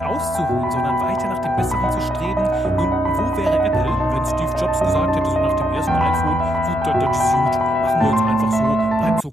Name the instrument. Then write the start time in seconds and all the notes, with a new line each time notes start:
grand piano
Already playing: E2 E5 G5 B5
0.06 B5
0.20 E5
0.35 G5
0.49 B2 E5
0.63 B5
0.76 G5
0.89 B5
1.03 E5
1.18 B5
1.31 E5
1.44 G5
1.57 B1 F#5
1.71 B5
1.83 D#4 F#5
1.97 B5
2.11 D#5
2.25 B5
2.37 D#4 D#5
2.52 F#5
2.65 F#2 D#5
2.78 B5
2.92 D#4 F#5
3.05 B5
3.19 D#5
3.33 B5
3.46 D#4 D#5
3.60 F#5
3.73 B1 A5
3.87 C6
4.00 D#4 A5
4.14 C6
4.28 D#5
4.41 C6
4.54 D#4 D#5
4.68 A5
4.81 F#2 D#5
4.95 C6
5.08 D#4 A5
5.21 C6
5.36 D#5
5.49 C6
5.62 D#4 D#5
5.76 A5
5.87 E2 G5
6.01 B5
6.14 G5
6.27 B5
6.40 E5
6.55 B5
6.68 E5
6.82 G5
6.94 B2 E5
7.07 B5
7.20 G5
7.34 B5
7.46 E5
7.61 B5
7.75 E5
7.87 G5
8.00 A2 A5
8.13 C6
8.27 A5
8.40 C6
8.53 E5
8.64 C6
8.79 E5
8.91 A5
9.03 E3 E5